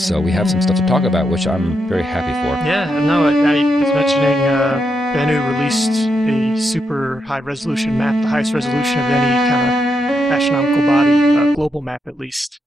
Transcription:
0.03 1.46 F#3 medium
1.46 1.71 G3 medium
1.69 1.94 A3 soft
1.95 2.89 B3 medium
2.90 3.81 D4 medium
3.81 4.75 C#4 medium
4.75 5.69 B3 medium
5.70 7.12 A3 medium
7.60 8.54 A3 medium
8.60 10.09 B3 medium
10.08 10.59 C#4 medium
10.62 11.55 D4 medium

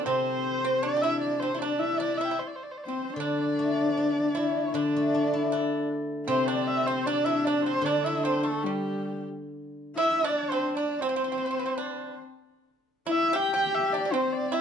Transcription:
0.00 0.84 D3 soft
0.05 2.39 C3 medium
0.05 0.61 C4 medium
0.05 0.86 C4 medium
0.05 0.84 C5 medium
0.65 0.83 C4 medium
0.82 0.95 D4 medium
0.82 1.59 D4 medium
0.82 1.03 D5 medium
0.97 1.03 G4 medium
1.02 1.39 E4 medium
1.02 1.19 E5 medium
1.20 1.41 D5 medium
1.40 1.54 C4 medium
1.40 1.60 C5 medium
1.54 1.61 E4 soft
1.59 1.81 D4 medium
1.59 1.98 D4 medium
1.59 1.80 D5 medium
1.79 2.38 E4 medium
1.79 1.99 E5 medium
1.98 2.18 D4 medium
1.98 2.19 D5 medium
2.17 2.29 E4 medium
2.17 2.27 E5 medium
2.25 2.40 E5 medium
2.25 2.29 G5 medium
2.31 2.39 E4 medium
2.39 2.49 C5 medium
2.47 2.57 D5 medium
2.56 2.64 C5 medium
2.63 2.73 D5 medium
2.71 2.79 C5 medium
2.77 2.85 D5 soft
2.83 3.15 C4 medium
2.83 3.16 C5 medium
2.88 3.17 C4 soft
3.14 4.73 D3 medium
3.14 4.70 D4 medium
3.14 4.73 D5 medium
3.20 3.78 D4 medium
3.59 4.95 A3 soft
3.78 3.92 C#4 medium
3.92 4.33 C4 medium
3.97 5.13 D4 soft
4.35 4.72 E4 medium
4.35 5.32 E4 soft
4.74 7.06 D3 medium
4.74 5.86 D4 medium
4.74 5.48 D4 medium
4.74 5.86 D5 medium
4.96 6.49 A3 soft
5.14 6.68 D4 soft
5.34 6.87 E4 soft
5.52 5.88 D4 medium
5.52 7.07 A4 soft
6.27 7.83 C3 medium
6.27 7.07 C4 medium
6.27 6.46 C4 medium
6.27 6.48 C5 medium
6.47 6.84 D4 medium
6.47 6.68 D5 medium
6.67 6.88 E5 loud
6.86 7.05 C4 medium
6.86 7.07 C5 medium
7.06 7.84 D4 medium
7.06 7.25 D4 medium
7.06 7.26 D5 medium
7.25 7.44 E4 medium
7.25 7.46 E5 medium
7.44 7.64 D4 medium
7.44 7.64 D5 medium
7.64 7.84 C4 medium
7.64 7.86 C5 medium
7.82 10.22 D3 medium
7.82 8.64 D4 medium
7.82 8.06 D5 medium
7.86 8.03 D4 medium
8.04 8.23 E4 medium
8.04 8.25 E5 medium
8.23 8.43 C4 medium
8.23 8.45 C5 medium
8.43 8.62 A3 medium
8.43 8.65 A4 medium
8.63 9.24 G3 medium
8.63 9.21 G3 medium
8.63 9.24 G4 medium
9.95 10.20 E4 medium
9.95 10.22 E4 medium
9.95 10.26 E5 loud
10.22 11.02 D4 medium
10.22 10.48 D4 medium
10.22 10.50 D5 medium
10.49 10.75 C4 medium
10.49 10.74 C5 medium
10.75 11.00 D4 medium
10.75 11.02 D5 medium
11.00 12.17 C4 medium
11.00 11.08 C4 medium
11.00 12.17 C5 medium
11.09 11.15 C4 soft
11.16 11.23 C4 medium
11.24 11.30 C4 soft
11.32 11.36 C4 soft
11.38 11.44 C4 soft
11.46 11.49 C4 medium
11.51 11.58 C4 soft
11.59 11.65 C4 soft
11.66 11.73 C4 medium
11.78 12.14 D4 medium
13.07 13.31 E4 medium
13.07 13.37 E4 medium
13.07 13.37 E5 loud
13.33 13.52 G4 loud
13.33 14.14 G4 medium
13.33 13.55 G5 loud
13.54 13.90 G4 medium
13.54 13.76 G5 loud
13.74 13.94 E5 medium
13.93 14.04 D4 medium
13.93 14.14 D5 medium
14.05 14.13 D4 medium
14.12 14.61 C4 medium
14.12 14.50 C4 medium
14.12 14.34 C5 medium
14.32 14.55 D5 medium
14.52 14.61 E4 medium
14.52 14.61 E5 medium

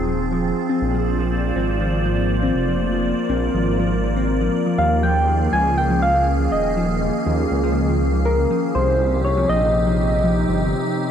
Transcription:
0.00 0.53 D#1 medium
0.00 0.78 F3 medium
0.00 0.78 C4 medium
0.00 4.74 F4 medium
0.00 0.78 G#4 medium
0.07 0.19 F3 medium
0.32 0.44 F3 medium
0.69 0.77 C4 medium
0.82 1.52 A#1 loud
0.82 8.71 A#3 medium
0.82 2.78 C5 medium
0.82 4.74 D5 medium
0.94 1.06 F3 medium
1.19 1.30 F3 medium
1.56 2.51 G#1 loud
1.56 1.64 C4 medium
1.81 1.92 F3 medium
2.06 2.17 F3 medium
2.43 2.51 C4 medium
2.55 3.13 F1 medium
2.68 2.79 F3 medium
2.80 4.76 A#4 medium
2.92 3.04 F3 medium
3.30 3.49 A#1 medium
3.30 3.37 C4 medium
3.54 4.49 G#1 medium
3.54 3.66 F3 medium
3.79 3.91 F3 medium
4.16 4.24 C4 medium
4.41 4.53 F3 medium
4.66 4.78 F3 medium
4.78 5.49 D#2 loud
4.78 8.71 D#3 medium
4.78 8.71 C#4 medium
4.78 8.71 G#4 medium
4.78 5.05 F5 loud
5.03 5.11 F3 medium
5.03 5.52 G5 loud
5.28 5.40 F3 medium
5.53 6.48 C#2 loud
5.53 5.64 F3 medium
5.53 5.76 G#5 loud
5.78 6.01 G5 loud
5.90 5.98 F3 loud
6.02 6.53 F5 loud
6.15 6.26 F3 medium
6.40 6.51 F3 medium
6.52 7.10 D#1 medium
6.52 7.51 D#5 loud
6.77 6.84 F3 medium
7.02 7.13 F3 medium
7.26 7.46 D#2 medium
7.26 7.38 F3 medium
7.51 8.46 C#2 medium
7.64 7.71 F3 loud
7.88 8.00 F3 medium
8.13 8.25 F3 medium
8.26 8.72 A#4 medium
8.50 8.58 F3 loud
8.75 9.45 C2 loud
8.75 11.10 C3 medium
8.75 8.87 F3 medium
8.75 11.10 C4 medium
8.75 11.10 D#4 medium
8.75 11.10 G4 medium
8.75 9.21 C5 loud
9.00 9.11 F3 medium
9.25 9.51 C#5 loud
9.37 9.45 F3 loud
9.49 10.44 A#1 loud
9.49 10.73 D#5 loud
9.62 9.73 F3 medium
9.87 9.98 F3 medium
10.24 10.32 F3 loud
10.49 10.73 G1 medium
10.49 10.60 F3 medium

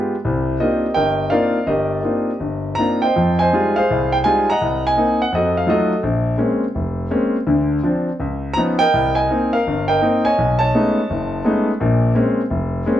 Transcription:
0.00 0.14 G#3 soft
0.00 0.14 B3 soft
0.00 0.14 F4 medium
0.00 0.15 G4 medium
0.25 0.56 C2 medium
0.25 0.56 C3 medium
0.60 0.85 A#3 soft
0.60 0.85 C4 soft
0.60 0.85 D4 soft
0.60 0.85 D#4 soft
0.60 0.85 F4 medium
0.60 1.29 G4 soft
0.60 0.94 A#4 soft
0.60 0.96 D#5 medium
0.94 1.27 G1 medium
0.94 1.31 A#4 medium
0.94 1.65 D#5 medium
0.94 1.32 G5 medium
1.30 1.57 A#3 medium
1.30 1.57 C4 soft
1.30 1.57 D4 soft
1.30 1.57 D#4 soft
1.30 1.57 F4 medium
1.30 1.68 A#4 medium
1.30 2.01 D5 medium
1.30 1.68 F5 medium
1.67 1.99 G1 medium
1.67 2.75 G4 soft
1.67 2.75 A#4 soft
1.67 2.74 D#5 medium
2.03 2.29 A#3 soft
2.03 2.30 C4 soft
2.03 2.30 D4 soft
2.03 2.30 D#4 soft
2.03 2.30 F4 soft
2.40 2.73 G1 medium
2.75 3.05 A#3 soft
2.75 3.05 C4 soft
2.75 3.05 D4 soft
2.75 3.05 D#4 soft
2.75 3.05 F4 medium
2.75 3.00 A#5 medium
3.02 3.39 C5 medium
3.02 3.40 D#5 medium
3.02 3.41 G5 medium
3.16 3.48 F2 medium
3.16 3.48 F3 medium
3.39 3.76 C5 medium
3.39 4.10 D#5 medium
3.39 3.74 G#5 medium
3.53 3.78 G3 medium
3.53 3.79 G#3 soft
3.53 3.79 D#4 soft
3.53 3.79 F4 medium
3.76 4.45 G#4 medium
3.76 4.45 C5 medium
3.76 4.14 F5 medium
3.90 4.21 C2 medium
4.12 4.17 G5 medium
4.24 4.50 G3 medium
4.24 4.50 G#3 medium
4.24 4.50 D#4 medium
4.24 4.50 F4 medium
4.24 4.49 G#5 medium
4.50 4.85 D#5 medium
4.50 5.18 F#5 medium
4.50 4.86 A#5 medium
4.61 4.92 C2 medium
4.87 5.30 D#5 medium
4.87 5.19 G#5 loud
4.97 5.22 A#3 medium
4.97 5.22 C4 soft
4.97 5.22 D#4 medium
5.22 5.32 F#5 medium
5.33 5.63 F2 medium
5.33 5.68 F#4 soft
5.33 5.68 A4 soft
5.33 5.57 D#5 medium
5.57 5.69 F5 medium
5.67 5.92 F#3 medium
5.67 5.92 A3 medium
5.67 5.92 D#4 medium
5.67 5.92 F4 medium
5.67 6.02 F#4 medium
5.67 6.02 A4 medium
5.67 5.96 D#5 medium
6.03 6.34 A#1 medium
6.38 6.63 G#3 medium
6.38 6.63 A#3 medium
6.38 6.63 C4 soft
6.38 6.63 C#4 medium
6.75 7.06 F1 medium
7.10 7.35 G#3 medium
7.10 7.35 A#3 medium
7.10 7.35 C4 medium
7.10 7.35 C#4 medium
7.47 7.78 D2 medium
7.47 7.78 D3 medium
7.83 8.08 F3 medium
7.83 8.08 C4 medium
7.83 8.09 D4 medium
8.20 8.51 C#2 medium
8.54 8.82 F3 medium
8.54 8.82 C#4 medium
8.54 8.59 A#5 loud
8.58 8.82 B3 medium
8.58 8.83 D#4 medium
8.79 9.49 A#4 medium
8.79 9.15 D#5 medium
8.79 9.17 G5 loud
8.94 9.25 C2 medium
9.15 9.85 D#5 medium
9.15 9.50 G#5 medium
9.30 9.55 A#3 medium
9.30 9.55 C4 soft
9.30 9.55 D#4 medium
9.53 9.88 A#4 medium
9.53 9.87 F5 medium
9.67 9.98 G1 medium
9.88 10.35 A#4 medium
9.88 10.25 D#5 medium
9.88 10.22 G5 medium
10.02 10.27 A#3 medium
10.02 10.27 C4 medium
10.02 10.27 D#4 medium
10.25 10.59 C#5 medium
10.25 10.59 D#5 medium
10.25 10.59 G#5 loud
10.38 10.69 B1 medium
10.59 11.64 C#5 medium
10.59 11.64 D#5 medium
10.59 11.63 A5 medium
10.75 10.99 G#3 medium
10.75 10.99 A3 medium
10.75 10.99 B3 medium
10.75 10.99 C#4 medium
10.75 10.99 D#4 medium
11.10 11.41 F#1 medium
11.45 11.69 G#3 medium
11.45 11.70 A3 medium
11.45 11.70 B3 medium
11.45 11.70 C#4 medium
11.45 11.70 D#4 medium
11.80 12.11 A#1 medium
11.80 12.11 A#2 medium
12.15 12.40 G#3 medium
12.15 12.40 A#3 medium
12.15 12.40 C4 medium
12.15 12.40 C#4 medium
12.50 12.82 F1 medium
12.86 12.99 G#3 medium
12.86 12.99 A#3 medium
12.86 12.99 C4 medium
12.86 12.99 C#4 medium

